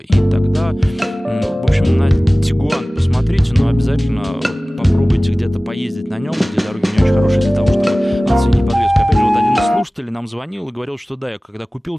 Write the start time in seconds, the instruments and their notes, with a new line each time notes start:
0.10 fingered electric bass G1, tine electric piano G3 A#3, kick, closed hi-hat
0.14 tine electric piano C4 F4
0.18 tine electric piano A4
0.55 closed hi-hat
0.83 muted fingered electric bass stroke, kick
0.99 tine electric piano F5, cross-stick, closed hi-hat
1.25 tine electric piano D5
1.42 tine electric piano C5, muted fingered electric bass stroke, closed hi-hat
1.67 fingered electric bass G1, tine electric piano A#4, kick
1.80 tine electric piano F3 G#3
1.84 fingered electric bass F1, tine electric piano A#3 D#4, closed hi-hat
1.89 tine electric piano G4
2.11 kick
2.27 fingered electric bass G1, kick, closed hi-hat
2.70 cross-stick, closed hi-hat
2.97 fingered electric bass F1, cross-stick
3.13 fingered electric bass A1, closed hi-hat
3.38 kick
3.55 fingered electric bass A#1, tine electric piano D#3 A#3 C4 C#4 G#4, kick, closed hi-hat
3.99 closed hi-hat
4.24 muted fingered electric bass stroke, closed hi-hat
4.41 cross-stick, closed hi-hat
4.81 tine electric piano F#3 A3, kick, closed hi-hat
4.86 fingered electric bass F#1, tine electric piano B3 E4
4.90 tine electric piano G#4
5.10 kick
6.40 snare
6.58 snare
6.83 snare
6.97 fingered electric bass G1, tine electric piano G3 A#3 C4 F4, kick, closed hi-hat
7.01 tine electric piano A4, ocarina C5
7.41 ocarina D5, closed hi-hat
7.66 tine electric piano G3 A#3 C4 F4, kick, closed hi-hat
7.70 tine electric piano G4
7.84 cross-stick, closed hi-hat
8.12 muted fingered electric bass stroke
8.26 tine electric piano G3 A#3 C4 F4, clean electric guitar C4, ocarina F5, closed hi-hat
8.30 fingered electric bass C2, clean electric guitar F4 A#4, tine electric piano A#4
8.53 kick
8.70 fingered electric bass F1, ocarina G5, closed hi-hat
8.96 kick
9.11 fingered electric bass G1, tine electric piano G#3 A#3 D#4 F4 G#4, ocarina G#5, kick, cross-stick, closed hi-hat
9.55 clean electric guitar A#3 D#4 G#4, ocarina F5, muted fingered electric bass stroke, cross-stick, closed hi-hat